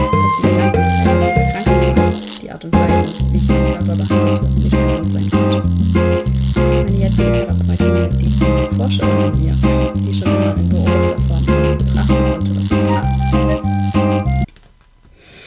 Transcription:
0.00 C6
0.13 G2, cowbell, high conga, low conga, long guiro
0.43 G2 D#4 G4 C5, cowbell, high conga, low conga, low timbale, short guiro
0.59 G5, short guiro
0.74 F2 G5, cowbell, high conga, low conga, long guiro
1.05 F4 G#4 C5 G5, cowbell, high conga, short guiro
1.21 F5, short guiro
1.35 C2, cowbell, high conga, low conga, long guiro
1.66 C2 F4 G#4 C5 G#5, cowbell, high conga, low conga, low timbale, short guiro
1.82 short guiro
1.96 F2 F4 G#4 C5 G#5, high conga, high timbale, long guiro
2.73 F2 F4 G#4 C5 G#5, high conga, high timbale, long guiro
2.88 F2 F4 G#4 C5 G#5, high conga, high timbale, long guiro
3.19 C2, long guiro
3.35 high conga
3.49 D#4 G4 C5, high conga, short guiro
3.65 short guiro
3.80 G2, long guiro
4.10 G2 D#4 G4 C5, high conga, short guiro
4.27 short guiro
4.41 C2, long guiro
4.57 high conga
4.72 D#4 G4 C5, high conga, short guiro
4.88 short guiro
5.03 G2, long guiro
5.33 G2 D#4 G4 C5, high conga, short guiro
5.50 short guiro
5.64 F2, long guiro
5.80 high conga
5.95 F4 G#4 C5, high conga, short guiro
6.11 short guiro
6.26 C2, long guiro
6.56 C2 F4 G#4 C5, high conga, short guiro
6.72 short guiro
6.88 A#1, long guiro
7.03 high conga
7.18 F4 A#4 D5, high conga, short guiro
7.34 short guiro
7.49 F2, long guiro
7.80 F2 F4 A#4 D5, high conga, short guiro
7.95 short guiro
8.11 C2, long guiro
8.26 high conga
8.41 D#4 G4 C5, high conga, short guiro
8.57 short guiro
8.72 G2, long guiro
9.02 G2 D#4 G4 C5, high conga, short guiro
9.18 short guiro
9.33 C2, long guiro
9.63 D#4 G4 C5, high conga, short guiro
9.80 short guiro
9.94 G2, long guiro
10.25 G2 D#4 G4 D5, high conga, short guiro
10.41 short guiro
10.56 F2, long guiro
10.71 high conga
10.86 F4 G#4 C5, high conga, short guiro
11.02 short guiro
11.18 C2, long guiro
11.48 D2 F4 G#4 C5, high conga, short guiro
11.64 short guiro
11.80 C2, long guiro
11.95 high conga
12.09 D#4 G4 C5, high conga, short guiro
12.26 short guiro
12.40 G2, long guiro
12.71 G2 D#4 G4 C5, high conga, short guiro
12.87 A#5, short guiro
13.02 C2 G5, long guiro
13.18 G5
13.32 D#4 G4 C5 F5, high conga, short guiro
13.48 D#5, short guiro
13.63 G2 G5, long guiro
13.94 G2 D#4 G4 C5 G5, high conga, short guiro
14.10 short guiro
14.25 C2 F5, long guiro
14.41 high conga

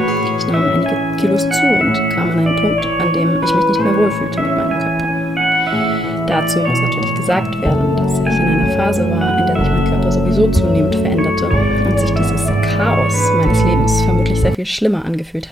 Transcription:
Already playing: A2 E3 C#5
0.08 G#4
0.24 E3
0.54 C#4 E5
0.86 E3 G#5
1.22 C#4
1.51 E4 F#5
1.81 E5
1.85 A2 G#4
2.17 E3
2.46 D5
2.78 C#5
2.84 E3
3.17 C#4
3.42 B4
3.48 E4
3.76 A2 G#4 C#5
4.11 E3
4.38 E5
4.43 C#4
4.71 E3 G#5
5.08 C#4
5.37 E4 F#5
5.67 E5
5.72 A2 G#4
6.04 E3
6.32 D5
6.65 B2 C#5
6.99 A2
7.30 G#2 E5
7.65 F#1 F#2 A4
7.97 F#3
8.27 A3 G#5
8.62 F#2 F#3
8.96 A3
9.21 F#5
9.29 E4
9.55 F#1 E5
9.60 F#2 A4
9.92 F#3
10.25 A3
10.55 F#2 F#3
10.91 A3
11.19 E4 C#5
11.51 G#1 G#2 G#4 D5
11.85 E3
11.99 C#5
12.16 B3 E5
12.48 G#2 E3 D5
12.81 B3 C#5
13.14 D4 B4
13.45 A1 A2 E4 A4
13.80 E3
14.12 C#4
14.42 A2 E3

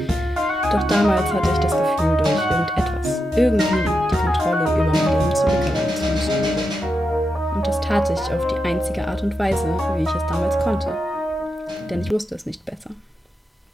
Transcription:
0.09 C#2 F4, kick, closed hi-hat
0.36 D#4 F5 C6, closed hi-hat
0.49 F#5 C#6
0.63 C#2 C#3 C4 D#4 F4 G#5 D#6, closed hi-hat
0.77 F#5 C#6
0.90 D#4 F5 C6, snare, closed hi-hat
1.03 D2 D#5 A#5
1.16 D#3 C#4 F4 F#4 G#4 F#5 C#6, closed hi-hat
1.31 F5 C6
1.43 D#2 D#3 C#4 F4 F#4 G#4, kick, closed hi-hat
1.70 D#4 C#5 G#5, closed hi-hat
1.97 D#2 D#4 D#5 A#5, closed hi-hat
2.24 D#4 C#5 G#5, snare, closed hi-hat
2.37 G#2 F#5 C#6
2.51 kick, closed hi-hat
2.78 C#2 F4, kick, closed hi-hat
3.04 C#3 C4 D#4 F4, closed hi-hat
3.31 C#2 D#4, closed hi-hat
3.58 D#4 A#5 F6, snare, closed hi-hat
3.72 C#2 C6 G6
3.85 D#3 C#4 F4 F#4 G#4 G#5 D#6, kick, closed hi-hat
4.12 D#2 F#4 A#5 F6, kick, closed hi-hat
4.27 G#5 D#6
4.39 D#4 F5 C6, closed hi-hat
4.53 F#5 C#6
4.65 D#2 D#3 C#4 D#4 F4 F#4 G#4 D#5 A#5, closed hi-hat
4.80 D#5 A#5
4.93 D#4, snare, closed hi-hat
5.06 D#2 C#5 G#5
5.19 C3 C#3 D#4 F4, kick, closed hi-hat
5.46 C#2 C#3 C4 D#4 F4, kick, snare
5.60 snare
5.73 D#4, snare
5.87 snare
6.01 C#2 D#4, snare
6.14 snare
6.27 C#3 C4 D#4 G#4 G#5, snare
6.41 A#1 D#5, snare
6.56 snare
6.69 snare
6.81 D#2 F#4 A#4 F5
7.09 D#4
7.35 D#4 D#5 A#5
7.63 D#4 C#5 G#5
8.17 C#2 F4 C5 G5
8.44 D#4
8.71 D#4
8.97 D#4
9.51 D#2 F#4 A#4 F5, kick, closed hi-hat
9.78 D#4 C#5 G#5, closed hi-hat
10.05 D#4 D#5 A#5, closed hi-hat
10.32 D#4 C#5 G#5, closed hi-hat
10.59 kick, closed hi-hat
10.86 F4 D#5 A#5
11.13 D#4
11.40 D#4
11.67 D#4, snare
11.80 high tom
11.94 mid tom

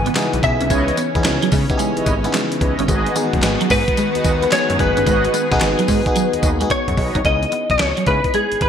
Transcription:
Already playing: C#3 E3 B3 D#4 E4 F#4 G#4 G#5
0.06 B3, closed hi-hat
0.15 G#3 B3 D#4 E4 G#4, snare, clap, closed hi-hat, tambourine
0.33 B1, closed hi-hat
0.43 B1 B3 D#4 E4 G#4 E5, muted clean electric guitar stroke, kick, closed hi-hat
0.61 C2 C#4, closed hi-hat
0.70 C#2 C#4 E4 B4 C#5 D#5, kick, closed hi-hat, tambourine
0.88 muted clean electric guitar stroke, closed hi-hat
0.97 B3, closed hi-hat, tambourine
1.15 E2 B3 D#4 E4 G#4, kick, closed hi-hat
1.24 C#2, muted clean electric guitar stroke, snare, clap, closed hi-hat, tambourine
1.42 F#3, closed hi-hat
1.52 C#3 G#3, kick, open hi-hat, tambourine
1.70 B3 D#4 E4 G4, kick, closed hi-hat
1.77 G#3 G#4, closed hi-hat, tambourine
1.97 G#1 E4 B4 C#5 D#5, closed hi-hat
2.06 G#1, muted clean electric guitar stroke, kick, closed hi-hat, tambourine
2.24 B3 D#4 E4 G#4, closed hi-hat
2.33 G#3, snare, clap, closed hi-hat, tambourine
2.52 closed hi-hat
2.61 C#2 E4 B4 C#5 D#5, muted clean electric guitar stroke, kick, closed hi-hat
2.79 G1 C#4, closed hi-hat
2.88 G#1 D#3 G#3 B3 F#4 G#4 B4 D#5, kick, closed hi-hat, tambourine
3.06 muted clean electric guitar stroke, closed hi-hat
3.15 B3 D#4 F#4 G#4, closed hi-hat, tambourine
3.33 F#1, kick, closed hi-hat
3.42 G#1 B3 D#4 F#4 G#4, muted clean electric guitar stroke, snare, clap, closed hi-hat, tambourine
3.61 F#3, closed hi-hat
3.70 G#2 G#3 B4, kick, open hi-hat, tambourine
3.88 kick, closed hi-hat
3.97 G#3, closed hi-hat, tambourine
4.15 D#2 F#4 G#4 B4 D#5, closed hi-hat
4.24 D#2, muted clean electric guitar stroke, kick, closed hi-hat, tambourine
4.42 B3, closed hi-hat
4.52 G#3 B3 D#4 F#4 G#4 C#5, snare, clap, closed hi-hat, tambourine
4.70 F#2, closed hi-hat
4.79 F#1 B3 D#4 F#4 G#4 B4, muted clean electric guitar stroke, kick, closed hi-hat
4.97 G1 C#4, closed hi-hat
5.06 G#1 G#3 F#4 G#4 B4 D#5, kick, closed hi-hat, tambourine
5.24 muted clean electric guitar stroke, closed hi-hat
5.34 B3, closed hi-hat, tambourine
5.51 B1 B3 D#4 F#4 G#4, kick, snare, closed hi-hat
5.61 G#1, muted clean electric guitar stroke, snare, clap, closed hi-hat, tambourine
5.79 F#3, closed hi-hat
5.88 G#2 G#3, kick, open hi-hat, tambourine
6.06 B3 D#4 F#4 G#4, kick, closed hi-hat
6.16 F#3, closed hi-hat, tambourine
6.33 D#2 F#4 G#4 B4 D#5, closed hi-hat
6.43 D#2, muted clean electric guitar stroke, kick, closed hi-hat, tambourine
6.61 G#3 B3 D#4 F#4 G#4, closed hi-hat
6.70 B3 C#5, kick, closed hi-hat
6.88 F#2, kick, closed hi-hat
6.97 B1 F#4 G#4 B4 D#5, muted clean electric guitar stroke, kick, open hi-hat
7.15 C2 D#4, kick, closed hi-hat
7.25 C#2 B3 C#4 D#4 E4 G#4 D#5, kick, closed hi-hat
7.42 muted clean electric guitar stroke, closed hi-hat
7.52 B3, closed hi-hat
7.70 B1 C#5, kick, closed hi-hat
7.79 C#2, muted clean electric guitar stroke, snare, clap, closed hi-hat
7.97 F#3, closed hi-hat
8.06 C#3 G#3 B3 D#4 E4 B4, kick, closed hi-hat
8.24 kick, closed hi-hat
8.34 G#3 G#4, closed hi-hat
8.52 G#1, closed hi-hat
8.61 G#1 B4, muted clean electric guitar stroke, kick, closed hi-hat

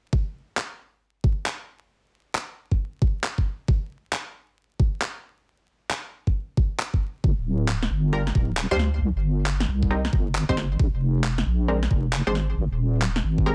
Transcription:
0.13 kick
0.57 clap
1.24 kick
1.46 clap
2.35 clap
2.71 kick
3.02 kick
3.24 clap
3.38 kick
3.68 kick
4.13 clap
4.80 kick
5.02 clap
5.91 clap
6.27 kick
6.57 kick
6.79 clap
6.94 kick
7.24 G1, kick
7.38 D1
7.68 clap
7.82 snare
7.91 G1
8.13 G3 D4 F4 A#4
8.27 snare
8.35 D1, kick
8.57 clap
8.71 D2 G3 D4 F4 C5
8.79 snare
9.02 C2
9.16 G1
9.46 clap
9.60 snare
9.68 C2
9.83 kick
9.91 G3 C4 D#4 A#4
10.05 snare
10.13 G1, kick
10.35 clap
10.49 G1 G3 C4 D#4 C5, kick
10.57 snare
10.80 A#1, kick
10.94 F1
11.24 clap
11.38 snare
11.46 A#1
11.68 G#3 C4 D4 A#4
11.83 snare
11.91 F1, kick
12.13 clap
12.27 G#1 G#3 C4 D4 C5
12.35 snare
12.57 G#1
12.71 D#1
13.02 clap
13.16 snare
13.24 G#1
13.38 kick
13.46 G#3 C4 G4 A#4

